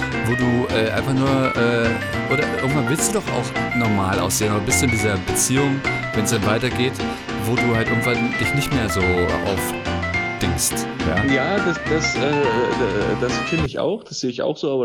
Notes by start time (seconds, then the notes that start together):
Already playing: C2
0.02 B4
0.12 D2 C3 G3 A#3 E4 G4 C5, kick, hi-hat pedal, ride
0.29 D#5, ride
0.40 F2 F3 C4 D#4 A4, kick, ride
0.69 G2 F3 C4 D#4 A4, kick, hi-hat pedal, ride
0.86 ride
0.97 A2 F3 C4 D#4 A4, kick, ride
1.15 snare
1.26 A#2 F3 C4 D#4 A4, kick, hi-hat pedal, ride
1.43 A4, muted upright bass stroke, ride
1.55 C3 G3 A#3 E4 G4 A#4, kick, ride
1.74 B4
1.84 G2 C3 G3 A#3 E4 G4 C5, kick, hi-hat pedal, ride
2.01 D5, ride
2.13 A#2 C3 G3 A#3 E4 G4 E5, kick, ride
2.31 F5
2.41 F2 C3 G3 A#3 E4 G4 D5, kick, hi-hat pedal, ride
2.58 E5, ride
2.69 G2 D3 F3 A#3 D4 G4 F5, kick, ride
2.87 A#4, muted upright bass stroke
2.98 D2 D3 F3 A#3 D4 G4, kick, hi-hat pedal, ride
3.16 ride
3.26 C2 C3 G3 A#3 E4 G4 C5, kick, ride
3.54 A#1 C3 G3 A#3 E4 G4 E5, kick, hi-hat pedal, ride
3.71 F5
3.83 A1 F3 C4 D#4 A4, kick, ride
4.12 C2 F3 C4 D#4 A4, kick, hi-hat pedal, ride
4.30 ride
4.41 D#2 F3 C4 D#4 A4 C5, kick, ride
4.59 muted upright bass stroke
4.69 F2 F3 C4 D#4 A4 F5, kick, hi-hat pedal, ride
4.87 F#5, snare, ride
4.98 F#2 C3 F#3 A3 D#4 F#4, kick, ride
5.16 ride
5.27 G#2 C3 F#3 A3 D#4 F#4, kick, hi-hat pedal, ride
5.45 ride
5.55 A2 C3 F#3 A3 D#4 F#4 C5, kick, ride
5.84 B2 C3 F#3 A3 D#4 F#4 F5, kick, hi-hat pedal, ride
6.03 E5, ride
6.13 C3 G3 A#3 E4 G4, kick, ride
6.30 snare
6.42 A2 C3 G3 A#3 E4 G4, kick, hi-hat pedal, ride
6.60 ride
6.71 G2 C3 G3 A#3 E4 G4, kick, ride
6.99 D2 C3 G3 A#3 E4 G4, kick, hi-hat pedal, ride
7.17 ride
7.27 C2 C3 G3 A#3 E4 G4, kick, ride
7.56 A1 C3 G3 A#3 E4 G4 F5, kick, snare, hi-hat pedal, ride
7.74 D#5, kick, ride
7.85 A#1 C3 G3 A#3 E4 G4 E5, kick, ride
8.05 F5
8.13 C2 C3 G3 A#3 E4 G4 G5, kick, hi-hat pedal, ride
8.24 snare
8.31 E5, snare, ride
8.42 D2 D3 F3 C4 D4 A4 F5, kick, ride
8.62 A4
8.71 D#2 D3 F3 C4 D4 A4 C5, kick, hi-hat pedal, ride
8.89 E5, ride
9.00 E2 D3 F3 C4 D4 A4 F5, kick, ride
9.17 E5
9.28 F2 D3 F3 C4 D4 A4 D5, kick, hi-hat pedal, ride
9.46 C5, snare, ride
9.56 G2 D3 F3 B3 D4 G4 B4, kick, ride
9.73 C5
9.85 F2 D3 F3 B3 D4 G4 D5, kick, hi-hat pedal, ride
10.02 E5, ride
10.13 A2 D3 F3 B3 D4 G4 F5, kick, ride
10.42 B2 D3 F3 B3 D4 G4, kick, hi-hat pedal, ride
10.60 muted upright bass stroke
10.71 C3 G3 A#3 E4 G4, kick, ride
10.99 F2 C3 G3 A#3 E4 G4, kick, snare, hi-hat pedal, ride
11.17 D#5, kick, ride
11.27 E2 C3 G3 A#3 E4 G4 E5, kick, ride
11.47 G4
11.56 D2 C3 G3 A#3 E4 G4 A#4, kick, hi-hat pedal, ride
11.75 D5, ride
11.85 C2 C3 G3 A#3 E4 G4 E5, kick, ride
12.04 F5
12.14 A#1 C3 G3 A#3 E4 G4 G5, kick, hi-hat pedal, ride
12.33 A5, ride
12.43 A1 C3 G3 A#3 E4 G4 A#5, kick, ride
12.70 A#1 C3 G3 A#3 E4 G4, kick, hi-hat pedal, ride
12.90 ride
12.99 C2 C3 G3 A#3 E4 G4, kick, ride
13.28 D2 C3 G3 A#3 E4 G4 D#5, kick, hi-hat pedal, ride
13.46 E5, ride
13.57 E2 C3 G3 A#3 E4 G4 C5, kick, ride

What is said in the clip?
wo du äh, einfach nur äh, oder irgendwann willst du doch auch normal aussehen oder bist du in dieser Beziehung, wenn es dann weitergeht, wo du halt irgendwann dich nicht mehr so auf dingst. Ja, ja das, das, äh, das finde ich auch, das sehe ich auch so, aber